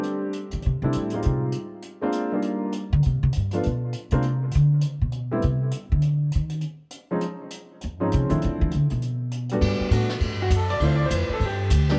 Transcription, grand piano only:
Already playing: G3 A3 C4 D4 G4
0.83 G3 A3 C4 D4 E4
1.13 G3 G#3 C4 D#4 F4
2.01 G#3 A#3 C4 D4 F4
2.32 G3 A#3 D4 D#4 F4
3.53 F3 A3 B3 D4 F4
4.12 G#3 A#3 C4 D4 F4
5.31 G3 A3 B3 C4 E4
7.11 F3 G#3 C4 C#4 D#4
8.00 F3 G#3 C4 C#4 D#4
8.29 F3 A3 C4 D4 E4
9.51 G3 A3 B3 D4 F#4
9.91 A3 B3 D4 F#4
10.42 F#4
10.56 A4
10.70 D5
10.81 A3 C4 E4 F4
10.85 C5
10.96 D5
11.06 C5
11.15 B4
11.33 A4
11.45 G4
11.90 G3 B3 D4 G4

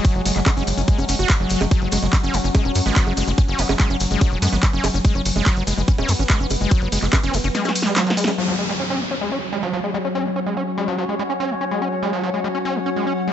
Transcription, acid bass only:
0.05 F#3
0.15 F#3
0.26 G#3
0.36 G#3
0.46 C#4
0.57 C#4
0.78 C#4
0.88 G#3
0.98 C#4
1.09 C#4
1.19 F#4
1.40 F#3
1.50 F#3
1.61 G#3
1.71 F#3
1.82 F#3
1.92 G#3
2.03 G#3
2.13 C#4
2.23 C#4
2.34 F#3
2.44 C#4
2.55 G#3
2.65 C#4
2.86 G#3
2.96 F#3
3.07 F#3
3.17 G#3
3.28 G#3
3.38 C#4
3.48 C#4
3.59 F#3
3.69 C#4
3.80 G#3
3.90 C#4
4.11 G#3
4.21 F#3
4.32 F#3
4.42 G#3
4.53 G#3
4.63 C#4
4.73 C#4
4.84 F#3
4.94 C#4
5.05 G#3
5.15 C#4
5.36 G#3
5.46 F#3
5.57 F#3
5.67 G#3
5.78 G#3
5.88 C#4
5.98 C#4
6.09 F#3
6.19 C#4
6.30 G#3
6.40 C#4
6.61 G#3
6.71 F#3
6.82 F#3
6.92 G#3
7.03 G#3
7.13 C#4
7.23 C#4
7.34 F#3
7.44 C#4
7.55 G#3
7.65 C#4
7.86 G#3
7.96 F#3
8.07 F#3
8.17 G#3
8.28 G#3
8.38 F#3
8.48 F#3
8.59 G#3
8.69 G#3
8.80 C#4
8.90 C#4
9.00 F#3
9.11 C#4
9.21 G#3
9.32 C#4
9.53 G#3
9.63 F#3
9.73 F#3
9.84 G#3
9.94 G#3
10.05 C#4
10.15 C#4
10.25 F#3
10.36 C#4
10.46 G#3
10.57 C#4
10.78 G#3
10.88 F#3
10.98 F#3
11.09 G#3
11.19 G#3
11.30 C#4
11.40 C#4
11.50 F#3
11.61 C#4
11.71 G#3
11.82 C#4
12.03 G#3
12.13 F#3
12.23 F#3
12.34 G#3
12.44 G#3
12.55 C#4
12.65 C#4
12.75 F#3
12.86 C#4
12.96 G#3
13.07 C#4
13.28 G#3

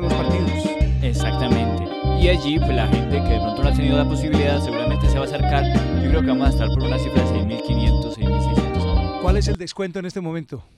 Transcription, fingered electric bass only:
Already playing: C2
0.28 F2
0.81 C2
1.50 F2
2.04 C2
2.56 C2
3.10 F2
3.63 C2
4.33 F2
4.87 C2
5.39 C2
5.93 F2
6.46 C2
7.16 F2
7.69 C2
8.22 C2
8.75 F2
9.28 C2

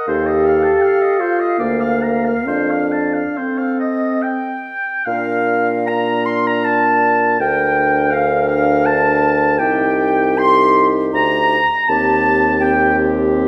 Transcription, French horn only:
0.08 G4
1.21 F4
1.60 A#3
2.47 D4
3.38 C4
5.08 D4
5.88 D4
7.40 D4
8.14 D4
9.60 D#4
10.39 D#4
11.89 C4
12.61 C4

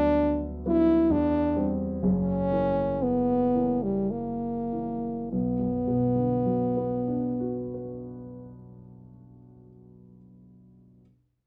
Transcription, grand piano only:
Already playing: D2 F#3 B3 D4
0.66 F#3 B3 D4
1.10 E2
1.56 G3 C4
2.03 F#1 F#2
2.51 E3 A#3 C#4
3.54 E3 A#3 C#4
4.72 E3 A#3 C#4
5.32 B1
5.59 F#2
5.87 B2
6.16 D3
6.46 F#3
6.77 B3
7.08 D4
7.40 F#4
7.74 B4

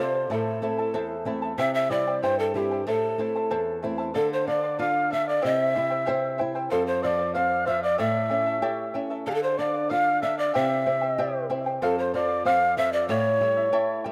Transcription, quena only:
0.02 C6
0.33 A5 B5
1.59 E6
1.75 E6
1.90 D6
2.22 C6
2.38 A5
2.55 G5 A5
2.88 A5
4.16 A5
4.32 C6
4.48 D6
4.80 F6
5.13 E6
5.27 D6
5.43 E6
6.71 A5
6.87 C6
7.02 D6 E6
7.34 F6
7.67 E6
7.83 D6
7.99 E6
9.27 G5 A5
9.33 A5
9.42 C6
9.58 D6
9.90 F6
10.22 E6
10.38 D6
10.54 E6
11.84 A5
12.01 C6
12.16 D6
12.47 F6
12.78 E6
12.94 D6
13.11 C#6

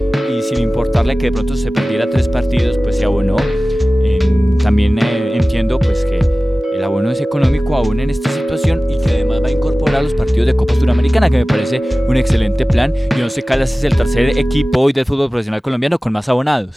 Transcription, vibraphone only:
Already playing: C#4 E4 A4 C#5
0.15 E4 C#5
0.96 B3 G#4
1.77 E4 C#5
2.58 D#4 B4
3.39 C4 A4
4.20 B3 G#4
5.02 E4 C#5
5.83 E4 B4
6.64 E4 C#5
7.45 B3 G#4
8.26 E4 C#5
9.07 D#4 B4
9.88 C4 A4
10.68 B3 G#4
11.49 E4 C#5
11.84 C5
11.91 E4 C#5
13.93 B3 G#4

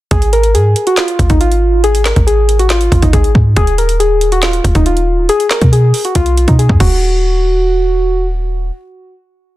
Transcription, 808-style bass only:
0.11 G#1
0.54 G#2
1.19 G#1
1.30 G#1
2.16 G#1
2.92 G#1
3.03 G#1
3.13 G#1
3.35 G#2
3.57 D#1
4.64 D#1
4.75 D#1
5.18 D1
5.62 B2
6.15 B1
6.48 B2
6.69 F#2
6.80 D#1

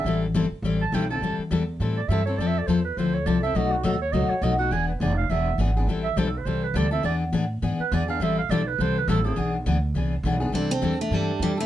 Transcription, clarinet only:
Already playing: E5
0.82 A5
0.94 G5
1.10 A5
1.97 D5
2.09 E5
2.26 C#5
2.38 D5
2.47 E5
2.58 D5
2.67 C5
2.84 B4
2.98 C5
3.15 C#5
3.26 D5
3.43 E5
3.56 D#5
3.72 F#4
3.84 A4
4.02 C#5
4.13 D#5
4.29 C#5
4.43 D#5
4.59 F#5
4.72 G#5
4.88 B4
5.01 D5
5.17 F5
5.30 E5
6.04 E5
6.17 C5
6.28 A4
6.38 B4
6.45 C5
6.64 B4
6.77 D5
6.92 E5
7.05 D5
7.80 B4
7.93 D5
8.10 F5
8.23 E5
8.38 F5
8.51 D5
8.67 B4
8.81 C5
8.98 B4
9.09 A4
9.25 G#4
10.53 D4

